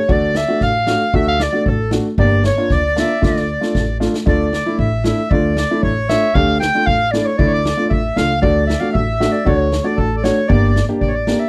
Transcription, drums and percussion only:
0.09 kick
0.35 snare
0.60 kick, snare
0.87 snare
1.14 kick
1.40 snare
1.66 kick
1.91 snare
2.18 kick
2.44 snare
2.70 kick, snare
2.97 snare
3.23 kick, snare
3.36 snare
3.62 snare
3.75 kick, snare
4.01 snare
4.14 snare
4.27 kick
4.53 snare
4.79 kick
5.04 snare
5.31 kick
5.57 snare
5.83 kick
6.09 snare
6.35 kick
6.62 snare
6.87 kick
7.14 snare
7.39 kick
7.65 snare
7.91 kick
8.17 snare
8.43 kick
8.70 snare
8.95 kick
9.21 snare
9.46 kick
9.72 snare
9.98 kick
10.24 snare
10.50 kick
10.76 snare
11.01 kick
11.27 snare

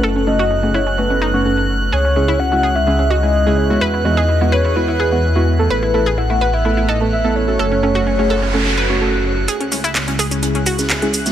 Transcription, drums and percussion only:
9.48 closed hi-hat, shaker
9.61 closed hi-hat
9.72 snare, closed hi-hat, open hi-hat, shaker
9.84 closed hi-hat, shaker
9.95 snare, clap, closed hi-hat, shaker
10.08 closed hi-hat
10.19 closed hi-hat, open hi-hat, shaker
10.31 closed hi-hat, shaker
10.43 closed hi-hat, shaker
10.55 closed hi-hat
10.66 closed hi-hat, open hi-hat, shaker
10.79 snare, closed hi-hat, shaker
10.90 snare, clap, closed hi-hat, shaker
11.02 closed hi-hat
11.13 closed hi-hat, open hi-hat, shaker
11.26 snare, closed hi-hat, shaker

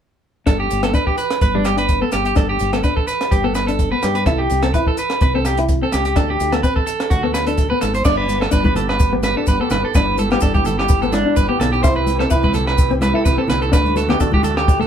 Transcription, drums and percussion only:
0.47 kick, cross-stick, closed hi-hat, maracas
0.70 closed hi-hat, maracas
0.83 cross-stick, closed hi-hat
0.94 kick, closed hi-hat, maracas
1.07 kick
1.18 closed hi-hat, maracas
1.30 cross-stick, closed hi-hat, maracas
1.41 kick, closed hi-hat, maracas
1.65 cross-stick, closed hi-hat, maracas
1.78 closed hi-hat, maracas
1.89 kick, closed hi-hat, maracas
2.12 cross-stick, closed hi-hat, maracas
2.25 closed hi-hat
2.35 kick, cross-stick, closed hi-hat, maracas
2.59 closed hi-hat, maracas
2.73 cross-stick, closed hi-hat
2.83 kick, closed hi-hat, maracas
2.97 kick
3.07 closed hi-hat, maracas
3.21 cross-stick, closed hi-hat, maracas
3.32 kick, closed hi-hat, maracas
3.55 cross-stick, closed hi-hat, maracas
3.68 closed hi-hat, maracas
3.79 kick, closed hi-hat, maracas
4.03 cross-stick, closed hi-hat, maracas
4.15 closed hi-hat
4.26 kick, cross-stick, closed hi-hat, maracas
4.50 closed hi-hat, maracas
4.63 cross-stick, closed hi-hat
4.74 kick, closed hi-hat, maracas
4.87 kick
4.97 closed hi-hat, maracas
5.10 cross-stick, closed hi-hat, maracas
5.21 kick, closed hi-hat, maracas
5.45 cross-stick, closed hi-hat, maracas
5.57 closed hi-hat, maracas
5.69 kick, closed hi-hat, maracas
5.92 cross-stick, closed hi-hat, maracas
6.05 closed hi-hat
6.16 kick, cross-stick, closed hi-hat, maracas
6.40 closed hi-hat, maracas
6.53 cross-stick, closed hi-hat, maracas
6.63 kick, closed hi-hat, maracas
6.76 kick
6.87 closed hi-hat, maracas
7.00 cross-stick, closed hi-hat
7.10 kick, closed hi-hat, maracas
7.34 cross-stick, closed hi-hat, maracas
7.47 closed hi-hat
7.58 kick, closed hi-hat, maracas
7.81 cross-stick, closed hi-hat, maracas
7.94 closed hi-hat, maracas
8.05 kick, cross-stick, crash, maracas
8.28 closed hi-hat, high conga, maracas
8.41 cross-stick, maracas
8.51 kick, maracas
8.64 kick, high conga, maracas
8.76 closed hi-hat, low conga, maracas
8.89 cross-stick
8.99 kick, maracas
9.23 cross-stick, closed hi-hat, high conga, maracas
9.46 kick, maracas
9.70 cross-stick, closed hi-hat, low conga, maracas
9.94 kick, cross-stick, maracas
10.18 closed hi-hat, high conga, maracas
10.30 cross-stick, maracas
10.40 kick, maracas
10.54 kick, high conga, maracas
10.65 closed hi-hat, low conga, maracas
10.80 cross-stick
10.88 kick, maracas
11.02 maracas
11.12 cross-stick, closed hi-hat, high conga, maracas
11.36 kick, maracas
11.60 cross-stick, closed hi-hat, low conga, maracas
11.73 maracas
11.84 kick, cross-stick, maracas
12.07 closed hi-hat, high conga, maracas
12.20 cross-stick, maracas
12.30 kick, maracas
12.43 kick, high conga, maracas
12.53 closed hi-hat, low conga, maracas
12.67 cross-stick
12.78 kick, maracas
12.91 maracas
13.01 cross-stick, closed hi-hat, high conga, maracas
13.26 kick, maracas
13.48 cross-stick, closed hi-hat, low conga, maracas
13.62 maracas
13.73 kick, cross-stick, maracas
13.85 high conga, maracas
13.96 closed hi-hat, high conga, maracas
14.09 cross-stick, low conga, maracas
14.20 kick, maracas
14.32 kick, high conga
14.43 closed hi-hat, low conga, maracas
14.57 cross-stick, maracas
14.68 kick, maracas
14.82 maracas

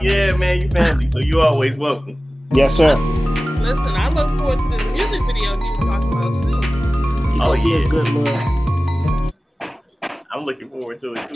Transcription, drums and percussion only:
0.10 clap, closed hi-hat
0.30 closed hi-hat
0.41 closed hi-hat
0.51 closed hi-hat
0.61 closed hi-hat
0.71 closed hi-hat
0.92 closed hi-hat
1.02 closed hi-hat
1.12 closed hi-hat
1.22 closed hi-hat
1.32 closed hi-hat
1.53 open hi-hat
1.63 closed hi-hat
2.55 closed hi-hat
2.65 closed hi-hat
2.76 closed hi-hat
2.86 closed hi-hat
2.96 closed hi-hat
3.16 closed hi-hat
3.26 closed hi-hat
3.37 clap, closed hi-hat
3.47 closed hi-hat
3.57 closed hi-hat
3.67 closed hi-hat
3.77 closed hi-hat
3.84 closed hi-hat
3.91 closed hi-hat
3.98 closed hi-hat
4.05 closed hi-hat
4.11 closed hi-hat
4.18 closed hi-hat
4.28 closed hi-hat
4.39 closed hi-hat
4.49 closed hi-hat
4.59 closed hi-hat
4.79 clap, closed hi-hat
4.90 closed hi-hat
5.00 clap, closed hi-hat
5.10 closed hi-hat
5.20 closed hi-hat
5.30 closed hi-hat
5.41 closed hi-hat
5.47 closed hi-hat
5.54 closed hi-hat
5.61 closed hi-hat
5.68 closed hi-hat
5.75 closed hi-hat
5.81 closed hi-hat
5.92 closed hi-hat
6.02 closed hi-hat
6.12 closed hi-hat
6.22 closed hi-hat
6.43 closed hi-hat
6.53 closed hi-hat
6.63 clap, closed hi-hat
6.73 closed hi-hat
6.83 closed hi-hat
6.94 closed hi-hat
7.04 closed hi-hat
7.11 closed hi-hat
7.18 closed hi-hat
7.24 closed hi-hat
7.31 closed hi-hat
7.38 closed hi-hat
7.45 closed hi-hat
7.55 closed hi-hat
7.65 closed hi-hat
7.75 closed hi-hat
7.86 closed hi-hat
8.06 clap, open hi-hat
8.16 closed hi-hat
8.26 clap, closed hi-hat
8.36 closed hi-hat
8.47 closed hi-hat
8.57 closed hi-hat
8.67 closed hi-hat
8.77 closed hi-hat
8.88 closed hi-hat
9.08 closed hi-hat
9.18 closed hi-hat

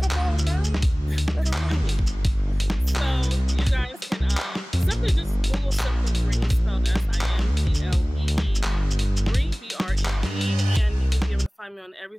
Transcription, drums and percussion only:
0.03 shaker
0.11 clap, closed hi-hat
0.39 shaker
0.47 closed hi-hat
0.64 shaker
0.74 snare
0.82 kick, closed hi-hat
1.18 closed hi-hat
1.28 snare
1.46 shaker
1.54 clap, closed hi-hat
1.71 snare
1.89 closed hi-hat
1.99 kick
2.07 shaker
2.25 kick, closed hi-hat
2.60 closed hi-hat
2.70 snare
2.88 shaker
2.96 clap, closed hi-hat
3.23 shaker
3.31 closed hi-hat
3.49 shaker
3.59 snare
3.67 kick, closed hi-hat
4.02 closed hi-hat
4.12 snare
4.30 shaker
4.37 clap, closed hi-hat
4.55 snare
4.73 closed hi-hat
4.83 kick
4.91 closed hi-hat, shaker
5.08 kick, closed hi-hat
5.44 closed hi-hat
5.54 snare
5.72 shaker
5.74 shaker
5.76 clap, closed hi-hat, shaker
6.07 shaker
6.15 closed hi-hat
6.32 shaker
6.42 snare
6.50 kick, closed hi-hat
6.86 closed hi-hat
6.95 snare
7.13 shaker
7.21 clap, closed hi-hat
7.39 snare
7.57 closed hi-hat
7.67 kick
7.75 shaker
7.93 kick, closed hi-hat
8.28 closed hi-hat
8.38 snare
8.55 shaker
8.64 clap, closed hi-hat
8.91 shaker
8.99 closed hi-hat
9.17 shaker
9.26 snare
9.34 kick, closed hi-hat
9.52 closed hi-hat
9.70 closed hi-hat
9.80 snare
9.88 closed hi-hat
9.98 shaker
10.05 clap, closed hi-hat
10.23 snare, closed hi-hat
10.41 closed hi-hat
10.59 closed hi-hat, shaker
10.76 kick, closed hi-hat
11.12 closed hi-hat
11.22 snare
11.39 shaker

